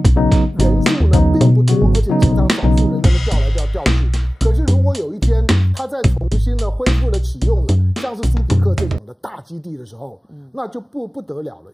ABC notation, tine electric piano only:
X:1
M:11/8
L:1/16
Q:1/4=110
K:B
V:1 name="Tine electric piano" clef=bass
z [C,F,B,D]2 z [C,F,B,D]3 z [C,F,B,D]3 z [C,F,B,F]2 z [C,F,B,D]3 z [C,F,B,D]3 | z16 z6 | z16 z6 |]